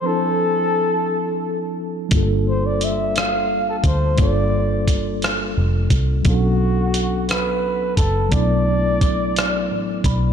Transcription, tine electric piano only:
\new Staff \with { instrumentName = "Tine electric piano" } { \time 6/8 \key g \major \tempo 4. = 58 << { r2. | r2. | r2. | r2. |
r2 d''8 b''8 | } \\ { <f c' d' e' a'>2. | <g bes d' f' a'>2. | <g bes d' f' a'>2. | <fis b cis' d' a'>2. |
<fis a b d' e'>2. | } >> }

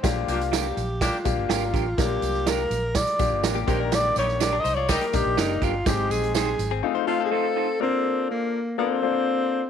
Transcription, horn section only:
\new Staff \with { instrumentName = "Horn section" } { \time 4/4 \key bes \major \tempo 4 = 124 r8 <bes d' g'>16 r4 r16 <bes d' g'>8 r4. | r1 | r8 <g ees' g'>16 r4 r16 <g ees' g'>8 r4. | r1 |
r1 | }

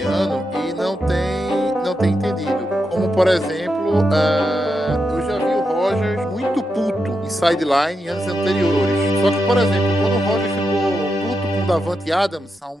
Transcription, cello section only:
\new Staff \with { instrumentName = "Cello section" } { \clef bass \time 4/4 \key g \major \tempo 4 = 117 g,4 r4 d,4 r4 | g,4 r4 g,4 r4 | g,4 r4 d,4 r4 | g,4 r4 g,4 r4 |
g,1~ | g,1 | }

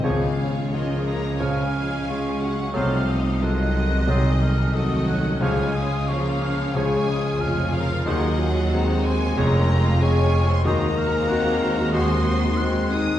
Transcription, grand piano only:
\new Staff \with { instrumentName = "Grand piano" } { \clef bass \time 4/4 \key des \major \tempo 4 = 91 <des, des>4 <aes f' aes'>4 <des, des>4 <aes f' aes'>4 | <c, c>4 <ges ees' a'>4 <c, c>4 <ges ees' a'>4 | <des, des>4 <f des' aes'>4 <des, des>4 <f des' aes'>4 | <ees, ees>4 <aes c' aes'>4 <f,, f,>4 <aes des' aes'>4 |
<ees, ees>4 <aes c' ges'>4 <ees, ees>4 <aes c' ges'>4 | }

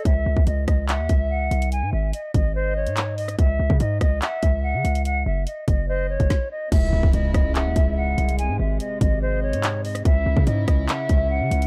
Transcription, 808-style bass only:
\new Staff \with { instrumentName = "808-style bass" } { \clef bass \time 4/4 \key cis \minor \tempo 4 = 144 cis,8 cis,16 cis,16 cis,8 cis,8. dis,16 cis,4 bis,,8~ | bis,,16 gis,16 gis,,8 r8 gis,,4~ gis,,16 gis,4~ gis,16 | cis,8 cis,16 cis16 gis,8 cis,8 r8 cis,8. cis16 cis,8~ | cis,8 fis,,8 r8 fis,,4~ fis,,16 fis,,16 r4 |
cis,8 cis,16 cis,16 cis,8 cis,8. dis,16 cis,4 bis,,8~ | bis,,16 gis,16 gis,,8 r8 gis,,4~ gis,,16 gis,4~ gis,16 | cis,8 cis,16 cis16 gis,8 cis,8 r8 cis,8. cis16 cis,8 | }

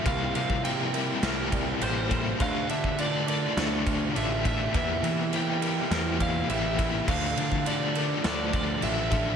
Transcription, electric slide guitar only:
\new Staff \with { instrumentName = "Electric slide guitar" } { \time 4/4 \key d \minor \tempo 4 = 103 f''8 f''8 g''2 c''4 | f''8 e''8 d''8 d''4. e''8 e''8 | e''4 g''4. f''8 e''4 | f''4 d''4 d''8 d''8 e''4 | }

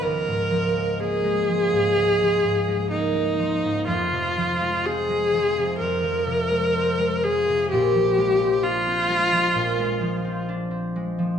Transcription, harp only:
\new Staff \with { instrumentName = "Harp" } { \clef bass \time 4/4 \key cis \mixolydian \tempo 4 = 63 <cis, eis gis b>16 gis,16 eis16 gis16 ais16 gis16 eis16 gis,16 cis,16 eis16 gis,16 gis16 ais16 gis16 eis16 gis,16 | <f,, f,>16 c16 f16 aes16 c'16 aes16 f16 c16 f,16 f16 c16 aes16 c'16 aes16 f16 c16 | <ais,, ais,>16 eis16 gis16 bis16 d'16 bis16 gis16 eis16 ais,16 gis16 eis16 bis16 d'16 bis16 gis16 eis16 | }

